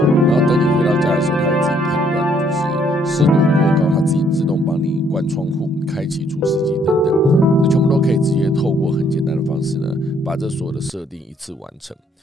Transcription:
0.00 3.18 D3 medium
0.00 3.19 F3 medium
0.00 0.28 D#4 medium
0.00 0.28 F#4 medium
0.05 3.20 A3 medium
0.05 3.21 C4 medium
0.05 3.20 F4 medium
0.05 3.20 C5 medium
0.05 3.20 D5 medium
0.05 3.20 A5 medium
0.10 0.15 E4 medium
0.17 3.25 F4 medium
3.20 6.81 D3 medium
3.20 6.82 E3 medium
3.20 3.68 E4 medium
3.20 3.68 B4 medium
3.20 3.68 D5 medium
3.20 3.68 G5 medium
3.24 6.83 G3 medium
3.24 6.84 B3 medium
3.28 6.40 E4 medium
6.42 6.85 G4 soft
6.42 6.85 B4 medium
6.88 7.11 F#4 medium
6.88 7.11 A4 medium
7.12 7.41 E4 soft
7.12 7.55 G4 medium
7.25 10.50 C#3 medium
7.29 10.55 E3 medium
7.33 10.59 F#3 medium
7.37 10.63 A3 medium
7.42 10.68 E4 medium

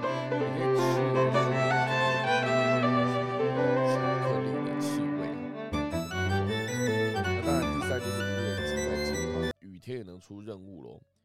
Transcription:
0.00 2.28 C3 medium
0.00 0.59 D4 medium
0.00 0.31 E4 loud
0.00 0.11 C5 loud
0.31 0.42 D4 medium
0.31 0.35 B4 loud
0.40 0.58 C4 medium
0.40 0.47 A4 loud
0.58 1.13 C4 medium
0.58 0.66 C4 loud
0.58 0.80 G4 loud
0.77 0.96 A3 loud
0.77 0.98 F4 loud
0.96 1.04 B3 medium
0.96 1.14 G4 loud
1.14 1.69 A3 medium
1.14 1.22 E4 loud
1.14 1.22 C5 loud
1.34 1.54 F#4 medium
1.34 1.41 D5 loud
1.52 1.73 G4 loud
1.52 1.72 E5 loud
1.71 2.83 A3 medium
1.71 1.89 A4 loud
1.71 1.89 F#5 loud
1.89 2.26 C5 loud
1.89 2.26 A5 loud
2.26 3.39 B2 medium
2.26 2.44 B4 loud
2.26 2.45 G5 loud
2.45 2.82 G4 medium
2.45 2.84 E5 loud
2.82 3.39 B3 medium
2.82 3.41 G4 medium
2.82 3.38 D5 loud
3.39 4.56 C3 medium
3.39 4.56 C4 medium
3.39 3.60 C4 loud
3.39 3.46 A4 loud
3.57 3.79 D4 medium
3.57 3.78 B4 loud
3.77 3.96 E4 medium
3.77 3.97 C5 medium
3.95 4.25 F#4 medium
3.95 4.26 D5 medium
4.24 4.30 E4 medium
4.24 4.36 C5 medium
4.34 4.54 C4 medium
4.34 4.56 A4 medium
4.54 5.53 D3 medium
4.54 5.51 G3 medium
4.54 5.13 B3 medium
4.54 5.53 D4 medium
5.14 5.35 A3 medium
5.33 5.53 B3 medium
5.55 5.72 A3 medium
5.72 5.80 D2 medium
5.72 5.91 D4 medium
5.72 5.81 D6 loud
5.92 6.00 E2 medium
5.92 6.00 E4 medium
5.92 6.12 E6 medium
6.11 6.32 F#2 medium
6.11 6.30 F#4 medium
6.11 6.29 F#6 medium
6.29 6.51 G2 medium
6.29 6.38 G4 medium
6.29 6.49 G4 medium
6.29 6.37 G6 loud
6.48 6.68 A2 medium
6.48 6.68 A4 medium
6.48 6.57 A4 medium
6.48 6.69 A6 loud
6.67 6.89 B2 medium
6.67 6.76 B4 medium
6.67 6.89 B4 medium
6.67 6.88 B6 loud
6.86 7.15 A2 medium
6.86 7.14 A4 medium
6.86 7.17 A4 medium
6.86 7.15 A6 loud
7.14 7.24 G2 medium
7.14 7.18 G4 medium
7.14 7.24 G4 medium
7.14 7.19 G6 medium
7.24 7.32 F#2 medium
7.24 7.42 F#4 medium
7.24 7.32 F#4 medium
7.24 7.32 F#6 medium
7.42 7.62 E2 medium
7.42 7.50 E4 medium
7.42 7.64 E4 medium
7.42 7.64 E6 loud
7.62 7.81 D2 medium
7.62 7.70 D4 medium
7.62 7.83 D4 medium
7.62 7.83 D6 medium
7.81 7.89 F#2 medium
7.81 7.89 F#4 medium
7.81 8.01 F#4 medium
7.81 8.00 F#6 medium
8.00 8.60 G2 medium
8.00 8.60 B4 medium
8.00 8.59 D5 medium
8.00 8.21 E6 loud
8.20 8.40 F#6 medium
8.39 8.59 G6 loud
8.57 9.15 D2 medium
8.57 9.15 F#4 medium
8.57 9.14 C5 medium
8.57 8.76 A6 loud
8.77 8.84 B6 loud
8.96 9.13 C7 loud
9.13 9.51 E2 medium
9.13 9.51 G4 medium
9.13 9.51 B4 medium
9.13 9.22 B6 loud
9.42 9.51 A6 loud

